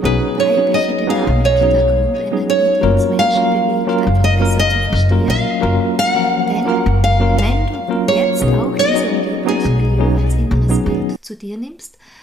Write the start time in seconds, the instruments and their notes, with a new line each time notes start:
0.02 upright bass B1, tine electric piano F#3 B3 C#4 D#4 G#4, nylon-string guitar B4
0.40 nylon-string guitar C#5
0.57 tine electric piano F#3 B3 C#4 D#4 G#4
0.74 nylon-string guitar D#5
1.07 tine electric piano F#3 B3 C#4 D#4 G#4, nylon-string guitar F5
1.27 upright bass B1
1.45 nylon-string guitar C#5
1.61 tine electric piano F#3 B3 C#4 D#4 G#4
2.31 tine electric piano F#3 B3 C#4 D#4 G#4
2.50 nylon-string guitar C#5
2.81 upright bass F#1, tine electric piano F#3 A#3 C#4 F4 A#4
3.19 nylon-string guitar F5
3.35 tine electric piano F#3 A#3 C#4 F4 A#4
3.87 tine electric piano F#3 A#3 C#4 F4 A#4
4.07 upright bass F#1
4.24 nylon-string guitar D#5
4.40 tine electric piano F#3 A#3 C#4 F4 A#4
4.59 nylon-string guitar D#5
4.92 upright bass F#1
5.10 tine electric piano F#3 A#3 C#4 F4 A#4
5.28 upright bass A#1, nylon-string guitar F5
5.61 upright bass F#1, tine electric piano F#3 A#3 C#4 F4 A#4
5.99 nylon-string guitar F5
6.10 nylon-string guitar F#5
6.14 tine electric piano F3 F#3 A#3 C#4 A#4
6.65 tine electric piano F#3 A#3 C#4 F4 A#4
6.86 upright bass F#1
7.04 nylon-string guitar F5
7.20 tine electric piano F#3 A#3 C#4 F4 A#4
7.38 nylon-string guitar F5
7.88 tine electric piano F#3 A#3 C#4 F4 A#4
8.08 nylon-string guitar C#5
8.40 upright bass B1, tine electric piano F#3 B3 C#4 D#4 G#4
8.79 nylon-string guitar D#5
8.94 tine electric piano F#3 B3 C#4 D#4 G#4
9.45 tine electric piano F#3 B3 C#4 D#4 G#4, nylon-string guitar G#4
9.65 upright bass B1
9.99 tine electric piano F#3 B3 C#4 D#4 G#4
10.51 upright bass B1
10.69 tine electric piano F#3 B3 C#4 D#4 G#4
10.86 upright bass D#2